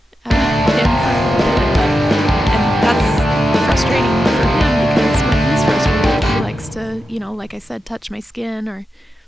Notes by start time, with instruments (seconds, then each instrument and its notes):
0.30 picked electric bass D2, overdriven electric guitar D3 A3 D4, kick, open hi-hat
0.50 picked electric bass D2
0.66 picked electric bass D2, overdriven electric guitar D3 A3 D4, snare, open hi-hat
0.84 picked electric bass F1, overdriven electric guitar F2 C3 F3, kick
1.03 picked electric bass F1, overdriven electric guitar F2 C3 F3, open hi-hat
1.22 picked electric bass F1
1.39 picked electric bass D2, overdriven electric guitar F2 C3 F3, snare, open hi-hat
1.57 picked electric bass C2, overdriven electric guitar F2 C3 F3, kick
1.75 picked electric bass G1, overdriven electric guitar G2 D3 G3, kick, open hi-hat
1.94 picked electric bass G1
2.10 picked electric bass G1, overdriven electric guitar G2 D3 G3, snare, open hi-hat
2.29 picked electric bass E2, overdriven electric guitar G2 D3 G3, kick
2.47 picked electric bass G1, overdriven electric guitar G2 D3 G3, kick, open hi-hat
2.65 picked electric bass G1
2.82 picked electric bass E2, overdriven electric guitar G2 D3 G3, snare, open hi-hat
3.00 picked electric bass D2, overdriven electric guitar G2 D3 G3, kick
3.18 picked electric bass D2, overdriven electric guitar D3 A3 D4, kick, open hi-hat
3.37 picked electric bass D2
3.54 picked electric bass F#2, overdriven electric guitar D3 A3 D4, snare, open hi-hat
3.71 picked electric bass F1, overdriven electric guitar F2 C3 F3, kick
3.89 picked electric bass F1, overdriven electric guitar F2 C3 F3, open hi-hat
4.09 picked electric bass F1
4.25 picked electric bass D2, overdriven electric guitar F2 C3 F3, snare, open hi-hat
4.43 picked electric bass C2, overdriven electric guitar F2 C3 F3, kick
4.61 picked electric bass D2, overdriven electric guitar D3 A3 D4, kick, open hi-hat
4.80 picked electric bass D2
4.96 picked electric bass D2, overdriven electric guitar D3 A3 D4, snare, open hi-hat
5.15 picked electric bass C3, overdriven electric guitar D3 A3 D4, kick
5.32 picked electric bass D2, overdriven electric guitar D3 A3 D4, kick, open hi-hat
5.51 picked electric bass D2
5.67 picked electric bass C3, overdriven electric guitar D3 A3 D4, snare, open hi-hat
5.85 picked electric bass F#1, overdriven electric guitar D3 A3 D4, kick
6.04 picked electric bass G1, overdriven electric guitar G2 D3 G3, kick, snare
6.22 picked electric bass G1, overdriven electric guitar G2 D3 G3, kick, crash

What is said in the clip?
uh, him for a little bit but and that's frustrating for him because when he's frustrated, he likes to, you know, like I said, touch my skin or